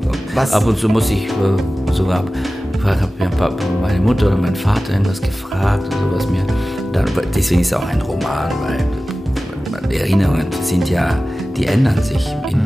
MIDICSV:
0, 0, Header, 1, 6, 480
1, 0, Start_track
1, 0, Tempo, 576923
1, 1560, Time_signature, 4, 2, 24, 8
1, 10419, End_track
2, 0, Start_track
2, 0, Title_t, "Tine electric piano"
2, 0, Program_c, 0, 4
2, 0, Control_c, 0, 64, 127
2, 0, Note_on_c, 0, 60, 90
2, 0, Note_on_c, 0, 64, 78
2, 0, Note_on_c, 0, 66, 81
2, 0, Note_on_c, 0, 69, 95
2, 0, Note_on_c, 0, 81, 68
2, 178, Note_off_c, 0, 60, 0
2, 182, Note_off_c, 0, 64, 0
2, 182, Note_off_c, 0, 66, 0
2, 183, Note_off_c, 0, 69, 0
2, 835, Note_on_c, 0, 60, 87
2, 840, Note_on_c, 0, 64, 78
2, 844, Note_on_c, 0, 66, 83
2, 847, Note_on_c, 0, 69, 96
2, 1020, Note_off_c, 0, 60, 0
2, 1022, Note_off_c, 0, 64, 0
2, 1024, Note_off_c, 0, 66, 0
2, 1026, Note_off_c, 0, 69, 0
2, 1078, Note_on_c, 0, 60, 80
2, 1080, Note_on_c, 0, 64, 73
2, 1084, Note_on_c, 0, 66, 71
2, 1087, Note_on_c, 0, 69, 89
2, 1428, Note_off_c, 0, 60, 0
2, 1429, Note_off_c, 0, 64, 0
2, 1431, Note_off_c, 0, 66, 0
2, 1432, Note_off_c, 0, 69, 0
2, 1558, Note_on_c, 0, 60, 84
2, 1559, Note_on_c, 0, 64, 73
2, 1565, Note_on_c, 0, 66, 72
2, 1566, Note_on_c, 0, 69, 88
2, 2230, Note_off_c, 0, 60, 0
2, 2231, Note_off_c, 0, 64, 0
2, 2234, Note_off_c, 0, 66, 0
2, 2234, Note_off_c, 0, 69, 0
2, 2761, Note_on_c, 0, 60, 85
2, 2763, Note_on_c, 0, 64, 83
2, 2764, Note_on_c, 0, 66, 78
2, 2767, Note_on_c, 0, 69, 95
2, 2943, Note_off_c, 0, 60, 0
2, 2944, Note_off_c, 0, 64, 0
2, 2944, Note_off_c, 0, 66, 0
2, 2946, Note_off_c, 0, 69, 0
2, 2999, Note_on_c, 0, 60, 73
2, 3000, Note_on_c, 0, 64, 68
2, 3005, Note_on_c, 0, 66, 69
2, 3007, Note_on_c, 0, 72, 91
2, 3348, Note_off_c, 0, 60, 0
2, 3349, Note_off_c, 0, 64, 0
2, 3351, Note_off_c, 0, 66, 0
2, 3352, Note_off_c, 0, 72, 0
2, 3479, Note_on_c, 0, 60, 85
2, 3483, Note_on_c, 0, 64, 76
2, 3484, Note_on_c, 0, 67, 76
2, 3488, Note_on_c, 0, 71, 91
2, 3492, Control_c, 0, 64, 0
2, 3495, Note_off_c, 0, 81, 0
2, 3659, Control_c, 0, 64, 127
2, 4151, Note_off_c, 0, 60, 0
2, 4152, Note_off_c, 0, 64, 0
2, 4153, Note_off_c, 0, 67, 0
2, 4155, Note_off_c, 0, 71, 0
2, 4683, Note_on_c, 0, 60, 84
2, 4684, Note_on_c, 0, 64, 77
2, 4689, Note_on_c, 0, 67, 80
2, 4691, Note_on_c, 0, 71, 95
2, 4864, Note_off_c, 0, 60, 0
2, 4864, Note_off_c, 0, 64, 0
2, 4867, Note_off_c, 0, 67, 0
2, 4868, Note_off_c, 0, 71, 0
2, 4917, Note_on_c, 0, 60, 75
2, 4922, Note_on_c, 0, 64, 74
2, 4925, Note_on_c, 0, 67, 71
2, 4928, Note_on_c, 0, 71, 86
2, 5267, Note_off_c, 0, 60, 0
2, 5270, Note_off_c, 0, 64, 0
2, 5271, Note_off_c, 0, 67, 0
2, 5273, Note_off_c, 0, 71, 0
2, 5395, Note_on_c, 0, 60, 82
2, 5401, Note_on_c, 0, 64, 79
2, 5403, Note_on_c, 0, 67, 77
2, 5409, Note_on_c, 0, 71, 93
2, 6068, Note_off_c, 0, 60, 0
2, 6072, Note_off_c, 0, 64, 0
2, 6073, Note_off_c, 0, 67, 0
2, 6075, Note_off_c, 0, 71, 0
2, 6605, Note_on_c, 0, 74, 71
2, 6612, Note_on_c, 0, 66, 60
2, 6744, Note_off_c, 0, 74, 0
2, 6748, Note_off_c, 0, 66, 0
2, 6754, Note_on_c, 0, 76, 68
2, 6760, Note_on_c, 0, 67, 54
2, 6841, Note_off_c, 0, 76, 0
2, 6851, Note_on_c, 0, 76, 71
2, 6983, Note_off_c, 0, 67, 0
2, 6995, Note_on_c, 0, 79, 71
2, 7001, Note_on_c, 0, 71, 57
2, 7069, Note_off_c, 0, 76, 0
2, 7079, Note_on_c, 0, 60, 87
2, 7084, Note_on_c, 0, 64, 80
2, 7084, Note_on_c, 0, 84, 78
2, 7086, Note_on_c, 0, 66, 78
2, 7089, Control_c, 0, 64, 0
2, 7091, Note_on_c, 0, 69, 94
2, 7220, Note_off_c, 0, 79, 0
2, 7223, Note_off_c, 0, 71, 0
2, 7252, Control_c, 0, 64, 127
2, 7305, Note_off_c, 0, 84, 0
2, 7859, Note_off_c, 0, 60, 0
2, 7862, Note_off_c, 0, 64, 0
2, 7863, Note_off_c, 0, 66, 0
2, 7865, Note_off_c, 0, 69, 0
2, 8517, Note_on_c, 0, 60, 82
2, 8520, Note_on_c, 0, 64, 75
2, 8524, Note_on_c, 0, 66, 78
2, 8525, Note_on_c, 0, 69, 91
2, 8701, Note_off_c, 0, 60, 0
2, 8702, Note_off_c, 0, 64, 0
2, 8704, Note_off_c, 0, 66, 0
2, 8705, Note_off_c, 0, 69, 0
2, 8755, Note_on_c, 0, 60, 72
2, 8758, Note_on_c, 0, 64, 75
2, 8761, Note_on_c, 0, 66, 68
2, 8767, Note_on_c, 0, 69, 84
2, 9106, Note_off_c, 0, 60, 0
2, 9108, Note_off_c, 0, 64, 0
2, 9109, Note_off_c, 0, 66, 0
2, 9112, Note_off_c, 0, 69, 0
2, 9238, Note_on_c, 0, 60, 85
2, 9242, Note_on_c, 0, 64, 70
2, 9246, Note_on_c, 0, 66, 80
2, 9248, Note_on_c, 0, 69, 85
2, 9910, Note_off_c, 0, 60, 0
2, 9912, Note_off_c, 0, 64, 0
2, 9914, Note_off_c, 0, 66, 0
2, 9915, Note_off_c, 0, 69, 0
2, 9963, Note_on_c, 0, 74, 80
2, 10185, Note_off_c, 0, 74, 0
2, 10198, Note_on_c, 0, 78, 77
2, 10419, Note_off_c, 0, 78, 0
2, 10419, End_track
3, 0, Start_track
3, 0, Title_t, "Clean electric guitar"
3, 0, Program_c, 1, 27
3, 357, Note_on_c, 1, 57, 70
3, 443, Note_off_c, 1, 57, 0
3, 506, Note_on_c, 1, 60, 72
3, 559, Note_off_c, 1, 60, 0
3, 746, Note_on_c, 1, 64, 78
3, 799, Note_off_c, 1, 64, 0
3, 839, Note_on_c, 1, 62, 75
3, 925, Note_off_c, 1, 62, 0
3, 1321, Note_on_c, 1, 60, 81
3, 1406, Note_off_c, 1, 60, 0
3, 1564, Note_on_c, 1, 62, 81
3, 1648, Note_off_c, 1, 62, 0
3, 1799, Note_on_c, 1, 54, 78
3, 1885, Note_off_c, 1, 54, 0
3, 2282, Note_on_c, 1, 57, 80
3, 2367, Note_off_c, 1, 57, 0
3, 2434, Note_on_c, 1, 60, 75
3, 2485, Note_off_c, 1, 60, 0
3, 2672, Note_on_c, 1, 64, 71
3, 2724, Note_off_c, 1, 64, 0
3, 2762, Note_on_c, 1, 62, 82
3, 2847, Note_off_c, 1, 62, 0
3, 3241, Note_on_c, 1, 60, 77
3, 3326, Note_off_c, 1, 60, 0
3, 3391, Note_on_c, 1, 57, 66
3, 3442, Note_off_c, 1, 57, 0
3, 3479, Note_on_c, 1, 57, 78
3, 3565, Note_off_c, 1, 57, 0
3, 3720, Note_on_c, 1, 55, 80
3, 3806, Note_off_c, 1, 55, 0
3, 4202, Note_on_c, 1, 57, 71
3, 4287, Note_off_c, 1, 57, 0
3, 4351, Note_on_c, 1, 60, 75
3, 4402, Note_off_c, 1, 60, 0
3, 4591, Note_on_c, 1, 64, 80
3, 4643, Note_off_c, 1, 64, 0
3, 4678, Note_on_c, 1, 62, 74
3, 4764, Note_off_c, 1, 62, 0
3, 5158, Note_on_c, 1, 60, 82
3, 5244, Note_off_c, 1, 60, 0
3, 5398, Note_on_c, 1, 57, 80
3, 5484, Note_off_c, 1, 57, 0
3, 5639, Note_on_c, 1, 55, 77
3, 5725, Note_off_c, 1, 55, 0
3, 6119, Note_on_c, 1, 57, 82
3, 6205, Note_off_c, 1, 57, 0
3, 6272, Note_on_c, 1, 60, 81
3, 6323, Note_off_c, 1, 60, 0
3, 6507, Note_on_c, 1, 64, 82
3, 6560, Note_off_c, 1, 64, 0
3, 6598, Note_on_c, 1, 62, 74
3, 6684, Note_off_c, 1, 62, 0
3, 7077, Note_on_c, 1, 60, 79
3, 7163, Note_off_c, 1, 60, 0
3, 7227, Note_on_c, 1, 57, 67
3, 7279, Note_off_c, 1, 57, 0
3, 7317, Note_on_c, 1, 62, 84
3, 7404, Note_off_c, 1, 62, 0
3, 7558, Note_on_c, 1, 54, 84
3, 7644, Note_off_c, 1, 54, 0
3, 8039, Note_on_c, 1, 57, 68
3, 8125, Note_off_c, 1, 57, 0
3, 8185, Note_on_c, 1, 60, 69
3, 8238, Note_off_c, 1, 60, 0
3, 8428, Note_on_c, 1, 64, 80
3, 8480, Note_off_c, 1, 64, 0
3, 8520, Note_on_c, 1, 62, 71
3, 8606, Note_off_c, 1, 62, 0
3, 9000, Note_on_c, 1, 60, 81
3, 9086, Note_off_c, 1, 60, 0
3, 9240, Note_on_c, 1, 62, 88
3, 9326, Note_off_c, 1, 62, 0
3, 9480, Note_on_c, 1, 54, 80
3, 9566, Note_off_c, 1, 54, 0
3, 9960, Note_on_c, 1, 57, 74
3, 10046, Note_off_c, 1, 57, 0
3, 10112, Note_on_c, 1, 60, 74
3, 10164, Note_off_c, 1, 60, 0
3, 10352, Note_on_c, 1, 64, 78
3, 10403, Note_off_c, 1, 64, 0
3, 10419, End_track
4, 0, Start_track
4, 0, Title_t, "Analog synth bass"
4, 0, Program_c, 2, 38
4, 24, Note_on_c, 2, 36, 97
4, 98, Note_off_c, 2, 36, 0
4, 121, Note_on_c, 2, 38, 48
4, 180, Note_off_c, 2, 38, 0
4, 272, Note_on_c, 2, 38, 92
4, 343, Note_off_c, 2, 38, 0
4, 506, Note_on_c, 2, 36, 83
4, 579, Note_off_c, 2, 36, 0
4, 751, Note_on_c, 2, 38, 50
4, 787, Note_off_c, 2, 38, 0
4, 836, Note_on_c, 2, 38, 93
4, 956, Note_off_c, 2, 38, 0
4, 1322, Note_on_c, 2, 38, 89
4, 1440, Note_off_c, 2, 38, 0
4, 1469, Note_on_c, 2, 36, 88
4, 1541, Note_off_c, 2, 36, 0
4, 1559, Note_on_c, 2, 38, 101
4, 1678, Note_off_c, 2, 38, 0
4, 1954, Note_on_c, 2, 36, 81
4, 2024, Note_off_c, 2, 36, 0
4, 2042, Note_on_c, 2, 38, 44
4, 2101, Note_off_c, 2, 38, 0
4, 2191, Note_on_c, 2, 38, 89
4, 2263, Note_off_c, 2, 38, 0
4, 2429, Note_on_c, 2, 36, 91
4, 2501, Note_off_c, 2, 36, 0
4, 2672, Note_on_c, 2, 38, 50
4, 2708, Note_off_c, 2, 38, 0
4, 2762, Note_on_c, 2, 38, 88
4, 2880, Note_off_c, 2, 38, 0
4, 3153, Note_on_c, 2, 38, 89
4, 3224, Note_off_c, 2, 38, 0
4, 3246, Note_on_c, 2, 36, 96
4, 3362, Note_off_c, 2, 36, 0
4, 3393, Note_on_c, 2, 31, 81
4, 3464, Note_off_c, 2, 31, 0
4, 3479, Note_on_c, 2, 33, 101
4, 3598, Note_off_c, 2, 33, 0
4, 3868, Note_on_c, 2, 31, 86
4, 3941, Note_off_c, 2, 31, 0
4, 3960, Note_on_c, 2, 33, 45
4, 4019, Note_off_c, 2, 33, 0
4, 4107, Note_on_c, 2, 33, 98
4, 4180, Note_off_c, 2, 33, 0
4, 4347, Note_on_c, 2, 31, 92
4, 4420, Note_off_c, 2, 31, 0
4, 4591, Note_on_c, 2, 33, 46
4, 4627, Note_off_c, 2, 33, 0
4, 4682, Note_on_c, 2, 33, 94
4, 4799, Note_off_c, 2, 33, 0
4, 5160, Note_on_c, 2, 33, 94
4, 5278, Note_off_c, 2, 33, 0
4, 5308, Note_on_c, 2, 31, 87
4, 5380, Note_off_c, 2, 31, 0
4, 5401, Note_on_c, 2, 33, 101
4, 5519, Note_off_c, 2, 33, 0
4, 5789, Note_on_c, 2, 31, 84
4, 5861, Note_off_c, 2, 31, 0
4, 5881, Note_on_c, 2, 33, 47
4, 5940, Note_off_c, 2, 33, 0
4, 6034, Note_on_c, 2, 33, 96
4, 6104, Note_off_c, 2, 33, 0
4, 6270, Note_on_c, 2, 31, 85
4, 6342, Note_off_c, 2, 31, 0
4, 6511, Note_on_c, 2, 33, 52
4, 6547, Note_off_c, 2, 33, 0
4, 6600, Note_on_c, 2, 33, 90
4, 6718, Note_off_c, 2, 33, 0
4, 7083, Note_on_c, 2, 38, 99
4, 7200, Note_off_c, 2, 38, 0
4, 7228, Note_on_c, 2, 36, 82
4, 7300, Note_off_c, 2, 36, 0
4, 7317, Note_on_c, 2, 38, 101
4, 7436, Note_off_c, 2, 38, 0
4, 7704, Note_on_c, 2, 36, 86
4, 7778, Note_off_c, 2, 36, 0
4, 7798, Note_on_c, 2, 38, 46
4, 7858, Note_off_c, 2, 38, 0
4, 7950, Note_on_c, 2, 38, 84
4, 8022, Note_off_c, 2, 38, 0
4, 8185, Note_on_c, 2, 36, 92
4, 8259, Note_off_c, 2, 36, 0
4, 8424, Note_on_c, 2, 38, 47
4, 8462, Note_off_c, 2, 38, 0
4, 8518, Note_on_c, 2, 38, 90
4, 8637, Note_off_c, 2, 38, 0
4, 8999, Note_on_c, 2, 38, 90
4, 9118, Note_off_c, 2, 38, 0
4, 9147, Note_on_c, 2, 36, 96
4, 9220, Note_off_c, 2, 36, 0
4, 9238, Note_on_c, 2, 38, 91
4, 9357, Note_off_c, 2, 38, 0
4, 9625, Note_on_c, 2, 36, 82
4, 9699, Note_off_c, 2, 36, 0
4, 9718, Note_on_c, 2, 40, 47
4, 9778, Note_off_c, 2, 40, 0
4, 9865, Note_on_c, 2, 40, 93
4, 9939, Note_off_c, 2, 40, 0
4, 10106, Note_on_c, 2, 38, 86
4, 10180, Note_off_c, 2, 38, 0
4, 10200, Note_on_c, 2, 50, 98
4, 10318, Note_off_c, 2, 50, 0
4, 10419, End_track
5, 0, Start_track
5, 0, Title_t, "Muted clean electric guitar strokes"
5, 118, Note_on_c, 9, 29, 46
5, 202, Note_off_c, 9, 29, 0
5, 599, Note_on_c, 9, 29, 44
5, 682, Note_off_c, 9, 29, 0
5, 1708, Note_on_c, 9, 29, 48
5, 1792, Note_off_c, 9, 29, 0
5, 2042, Note_on_c, 9, 29, 45
5, 2126, Note_off_c, 9, 29, 0
5, 2524, Note_on_c, 9, 29, 43
5, 2607, Note_off_c, 9, 29, 0
5, 3001, Note_on_c, 9, 29, 42
5, 3084, Note_off_c, 9, 29, 0
5, 3630, Note_on_c, 9, 29, 48
5, 3713, Note_off_c, 9, 29, 0
5, 3961, Note_on_c, 9, 29, 45
5, 4045, Note_off_c, 9, 29, 0
5, 4444, Note_on_c, 9, 29, 42
5, 4528, Note_off_c, 9, 29, 0
5, 5547, Note_on_c, 9, 29, 46
5, 5630, Note_off_c, 9, 29, 0
5, 5878, Note_on_c, 9, 29, 48
5, 5962, Note_off_c, 9, 29, 0
5, 6361, Note_on_c, 9, 29, 42
5, 6444, Note_off_c, 9, 29, 0
5, 6839, Note_on_c, 9, 29, 42
5, 6922, Note_off_c, 9, 29, 0
5, 7470, Note_on_c, 9, 29, 46
5, 7554, Note_off_c, 9, 29, 0
5, 7797, Note_on_c, 9, 29, 46
5, 7880, Note_off_c, 9, 29, 0
5, 8282, Note_on_c, 9, 29, 41
5, 8365, Note_off_c, 9, 29, 0
5, 9390, Note_on_c, 9, 29, 43
5, 9473, Note_off_c, 9, 29, 0
5, 9720, Note_on_c, 9, 29, 48
5, 9803, Note_off_c, 9, 29, 0
5, 10201, Note_on_c, 9, 29, 45
5, 10285, Note_off_c, 9, 29, 0
5, 10419, End_track
6, 0, Start_track
6, 0, Title_t, "Drums"
6, 24, Note_on_c, 9, 36, 82
6, 27, Note_on_c, 9, 42, 51
6, 107, Note_off_c, 9, 36, 0
6, 110, Note_off_c, 9, 42, 0
6, 112, Note_on_c, 9, 42, 79
6, 113, Note_on_c, 9, 38, 121
6, 115, Note_on_c, 9, 39, 93
6, 196, Note_off_c, 9, 38, 0
6, 196, Note_off_c, 9, 42, 0
6, 198, Note_off_c, 9, 39, 0
6, 355, Note_on_c, 9, 42, 77
6, 438, Note_off_c, 9, 42, 0
6, 501, Note_on_c, 9, 42, 54
6, 504, Note_on_c, 9, 36, 90
6, 584, Note_off_c, 9, 42, 0
6, 587, Note_off_c, 9, 36, 0
6, 590, Note_on_c, 9, 42, 80
6, 673, Note_off_c, 9, 42, 0
6, 835, Note_on_c, 9, 42, 71
6, 836, Note_on_c, 9, 36, 90
6, 919, Note_off_c, 9, 36, 0
6, 919, Note_off_c, 9, 42, 0
6, 986, Note_on_c, 9, 42, 41
6, 1069, Note_off_c, 9, 42, 0
6, 1074, Note_on_c, 9, 38, 102
6, 1076, Note_on_c, 9, 42, 81
6, 1077, Note_on_c, 9, 39, 85
6, 1158, Note_off_c, 9, 38, 0
6, 1159, Note_off_c, 9, 42, 0
6, 1160, Note_off_c, 9, 39, 0
6, 1316, Note_on_c, 9, 42, 83
6, 1399, Note_off_c, 9, 42, 0
6, 1472, Note_on_c, 9, 42, 46
6, 1555, Note_off_c, 9, 42, 0
6, 1559, Note_on_c, 9, 36, 123
6, 1559, Note_on_c, 9, 42, 93
6, 1642, Note_off_c, 9, 36, 0
6, 1642, Note_off_c, 9, 42, 0
6, 1797, Note_on_c, 9, 42, 65
6, 1880, Note_off_c, 9, 42, 0
6, 1950, Note_on_c, 9, 42, 51
6, 2033, Note_off_c, 9, 42, 0
6, 2038, Note_on_c, 9, 42, 80
6, 2039, Note_on_c, 9, 38, 123
6, 2041, Note_on_c, 9, 39, 94
6, 2122, Note_off_c, 9, 38, 0
6, 2122, Note_off_c, 9, 42, 0
6, 2124, Note_off_c, 9, 39, 0
6, 2277, Note_on_c, 9, 42, 76
6, 2281, Note_on_c, 9, 36, 98
6, 2360, Note_off_c, 9, 42, 0
6, 2364, Note_off_c, 9, 36, 0
6, 2429, Note_on_c, 9, 36, 99
6, 2430, Note_on_c, 9, 42, 54
6, 2512, Note_off_c, 9, 36, 0
6, 2513, Note_off_c, 9, 42, 0
6, 2521, Note_on_c, 9, 42, 84
6, 2604, Note_off_c, 9, 42, 0
6, 2760, Note_on_c, 9, 38, 64
6, 2762, Note_on_c, 9, 36, 89
6, 2763, Note_on_c, 9, 42, 66
6, 2843, Note_off_c, 9, 38, 0
6, 2845, Note_off_c, 9, 36, 0
6, 2846, Note_off_c, 9, 42, 0
6, 2916, Note_on_c, 9, 42, 38
6, 2999, Note_off_c, 9, 42, 0
6, 3002, Note_on_c, 9, 38, 105
6, 3003, Note_on_c, 9, 42, 80
6, 3004, Note_on_c, 9, 39, 89
6, 3085, Note_off_c, 9, 38, 0
6, 3087, Note_off_c, 9, 39, 0
6, 3087, Note_off_c, 9, 42, 0
6, 3238, Note_on_c, 9, 42, 82
6, 3321, Note_off_c, 9, 42, 0
6, 3392, Note_on_c, 9, 42, 41
6, 3475, Note_off_c, 9, 42, 0
6, 3479, Note_on_c, 9, 42, 90
6, 3480, Note_on_c, 9, 36, 123
6, 3563, Note_off_c, 9, 36, 0
6, 3563, Note_off_c, 9, 42, 0
6, 3717, Note_on_c, 9, 42, 70
6, 3800, Note_off_c, 9, 42, 0
6, 3868, Note_on_c, 9, 36, 82
6, 3868, Note_on_c, 9, 42, 49
6, 3951, Note_off_c, 9, 36, 0
6, 3951, Note_off_c, 9, 42, 0
6, 3961, Note_on_c, 9, 38, 116
6, 3961, Note_on_c, 9, 42, 82
6, 3963, Note_on_c, 9, 39, 97
6, 4044, Note_off_c, 9, 38, 0
6, 4044, Note_off_c, 9, 42, 0
6, 4047, Note_off_c, 9, 39, 0
6, 4196, Note_on_c, 9, 46, 75
6, 4280, Note_off_c, 9, 46, 0
6, 4346, Note_on_c, 9, 42, 50
6, 4348, Note_on_c, 9, 36, 87
6, 4430, Note_off_c, 9, 42, 0
6, 4431, Note_off_c, 9, 36, 0
6, 4440, Note_on_c, 9, 42, 83
6, 4523, Note_off_c, 9, 42, 0
6, 4681, Note_on_c, 9, 36, 89
6, 4682, Note_on_c, 9, 42, 64
6, 4764, Note_off_c, 9, 36, 0
6, 4765, Note_off_c, 9, 42, 0
6, 4834, Note_on_c, 9, 42, 39
6, 4917, Note_off_c, 9, 42, 0
6, 4921, Note_on_c, 9, 38, 102
6, 4922, Note_on_c, 9, 42, 78
6, 4923, Note_on_c, 9, 39, 87
6, 5004, Note_off_c, 9, 38, 0
6, 5005, Note_off_c, 9, 42, 0
6, 5006, Note_off_c, 9, 39, 0
6, 5162, Note_on_c, 9, 46, 76
6, 5245, Note_off_c, 9, 46, 0
6, 5312, Note_on_c, 9, 42, 46
6, 5395, Note_off_c, 9, 42, 0
6, 5400, Note_on_c, 9, 36, 112
6, 5401, Note_on_c, 9, 42, 90
6, 5483, Note_off_c, 9, 36, 0
6, 5484, Note_off_c, 9, 42, 0
6, 5641, Note_on_c, 9, 42, 70
6, 5725, Note_off_c, 9, 42, 0
6, 5789, Note_on_c, 9, 36, 77
6, 5792, Note_on_c, 9, 42, 52
6, 5872, Note_off_c, 9, 36, 0
6, 5875, Note_off_c, 9, 42, 0
6, 5883, Note_on_c, 9, 42, 80
6, 5884, Note_on_c, 9, 38, 119
6, 5886, Note_on_c, 9, 39, 98
6, 5967, Note_off_c, 9, 38, 0
6, 5967, Note_off_c, 9, 42, 0
6, 5969, Note_off_c, 9, 39, 0
6, 6121, Note_on_c, 9, 46, 73
6, 6122, Note_on_c, 9, 36, 91
6, 6204, Note_off_c, 9, 46, 0
6, 6205, Note_off_c, 9, 36, 0
6, 6269, Note_on_c, 9, 36, 93
6, 6272, Note_on_c, 9, 42, 49
6, 6352, Note_off_c, 9, 36, 0
6, 6355, Note_off_c, 9, 42, 0
6, 6362, Note_on_c, 9, 42, 85
6, 6445, Note_off_c, 9, 42, 0
6, 6599, Note_on_c, 9, 36, 89
6, 6599, Note_on_c, 9, 42, 73
6, 6682, Note_off_c, 9, 36, 0
6, 6682, Note_off_c, 9, 42, 0
6, 6749, Note_on_c, 9, 42, 43
6, 6832, Note_off_c, 9, 42, 0
6, 6834, Note_on_c, 9, 38, 113
6, 6835, Note_on_c, 9, 42, 73
6, 6836, Note_on_c, 9, 39, 89
6, 6917, Note_off_c, 9, 38, 0
6, 6918, Note_off_c, 9, 42, 0
6, 6919, Note_off_c, 9, 39, 0
6, 7074, Note_on_c, 9, 46, 84
6, 7157, Note_off_c, 9, 46, 0
6, 7227, Note_on_c, 9, 42, 42
6, 7310, Note_off_c, 9, 42, 0
6, 7315, Note_on_c, 9, 42, 89
6, 7318, Note_on_c, 9, 36, 123
6, 7398, Note_off_c, 9, 42, 0
6, 7401, Note_off_c, 9, 36, 0
6, 7555, Note_on_c, 9, 42, 73
6, 7638, Note_off_c, 9, 42, 0
6, 7704, Note_on_c, 9, 36, 89
6, 7704, Note_on_c, 9, 42, 51
6, 7787, Note_off_c, 9, 36, 0
6, 7787, Note_off_c, 9, 42, 0
6, 7794, Note_on_c, 9, 38, 120
6, 7794, Note_on_c, 9, 42, 84
6, 7796, Note_on_c, 9, 39, 98
6, 7877, Note_off_c, 9, 38, 0
6, 7877, Note_off_c, 9, 42, 0
6, 7880, Note_off_c, 9, 39, 0
6, 8033, Note_on_c, 9, 46, 73
6, 8116, Note_off_c, 9, 46, 0
6, 8185, Note_on_c, 9, 36, 91
6, 8187, Note_on_c, 9, 42, 52
6, 8269, Note_off_c, 9, 36, 0
6, 8271, Note_off_c, 9, 42, 0
6, 8273, Note_on_c, 9, 42, 85
6, 8356, Note_off_c, 9, 42, 0
6, 8515, Note_on_c, 9, 42, 70
6, 8517, Note_on_c, 9, 36, 87
6, 8598, Note_off_c, 9, 42, 0
6, 8600, Note_off_c, 9, 36, 0
6, 8667, Note_on_c, 9, 42, 42
6, 8750, Note_off_c, 9, 42, 0
6, 8756, Note_on_c, 9, 38, 101
6, 8757, Note_on_c, 9, 42, 84
6, 8758, Note_on_c, 9, 39, 83
6, 8839, Note_off_c, 9, 38, 0
6, 8841, Note_off_c, 9, 39, 0
6, 8841, Note_off_c, 9, 42, 0
6, 8995, Note_on_c, 9, 46, 81
6, 9078, Note_off_c, 9, 46, 0
6, 9149, Note_on_c, 9, 42, 45
6, 9232, Note_off_c, 9, 42, 0
6, 9238, Note_on_c, 9, 36, 120
6, 9239, Note_on_c, 9, 42, 95
6, 9321, Note_off_c, 9, 36, 0
6, 9322, Note_off_c, 9, 42, 0
6, 9477, Note_on_c, 9, 42, 76
6, 9561, Note_off_c, 9, 42, 0
6, 9627, Note_on_c, 9, 42, 50
6, 9710, Note_off_c, 9, 42, 0
6, 9719, Note_on_c, 9, 38, 116
6, 9719, Note_on_c, 9, 42, 88
6, 9721, Note_on_c, 9, 39, 93
6, 9802, Note_off_c, 9, 38, 0
6, 9802, Note_off_c, 9, 42, 0
6, 9804, Note_off_c, 9, 39, 0
6, 9958, Note_on_c, 9, 46, 79
6, 9959, Note_on_c, 9, 36, 92
6, 10042, Note_off_c, 9, 36, 0
6, 10042, Note_off_c, 9, 46, 0
6, 10106, Note_on_c, 9, 36, 98
6, 10106, Note_on_c, 9, 42, 52
6, 10189, Note_off_c, 9, 36, 0
6, 10189, Note_off_c, 9, 42, 0
6, 10193, Note_on_c, 9, 42, 80
6, 10276, Note_off_c, 9, 42, 0
6, 10419, End_track
0, 0, End_of_file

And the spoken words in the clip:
Was? Ab und zu muss ich äh, sogar habe meine Mutter oder mein Vater irgendwas gefragt oder sowas mir. Dann, deswegen ist es auch ein Roman, weil die Erinnerungen sind ja, die ändern sich in, hm.